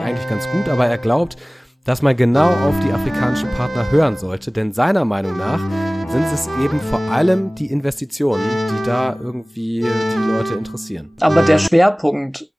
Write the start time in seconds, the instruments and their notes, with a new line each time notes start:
0.04 cello C3, dizi C5
2.33 cello G2, dizi G4
2.65 dizi E4 G4
3.05 cello D2, dizi D4
3.44 cello C2, dizi C5
5.22 dizi A4
5.29 cello G2, dizi G4
5.70 dizi E4
6.03 cello E2, dizi E4
6.46 dizi G4
6.72 dizi C5
6.80 cello A2, dizi A4
8.31 cello A2, dizi A4
8.69 dizi G4
9.81 cello A2, dizi A4
10.17 dizi G4
11.28 cello G2, dizi G4
11.63 dizi E4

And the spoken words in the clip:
eigentlich ganz gut, aber er glaubt, dass man genau auf die afrikanischen Partner hören sollte, denn seiner Meinung nach sind es eben vor allem die Investitionen, die da irgendwie die Leute interessieren. Aber der Schwerpunkt,